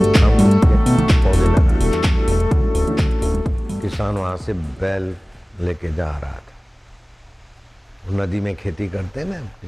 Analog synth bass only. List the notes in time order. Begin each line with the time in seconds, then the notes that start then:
0.04 G1
0.15 G1
0.39 G2
0.62 B1
0.86 B2
0.99 B1
1.10 B1
1.33 E1
1.57 E2
1.81 E1
1.93 E2
2.04 E2
2.28 E1
2.51 D2
2.75 D1
2.87 D2
2.98 D2
3.22 D1
3.46 G1
3.69 G2
3.82 G1
3.93 G1
4.16 G2
4.40 B1
4.64 B2
4.76 B1
4.87 B1
5.11 E1
5.35 E2
5.58 E1
5.82 E2
6.05 E1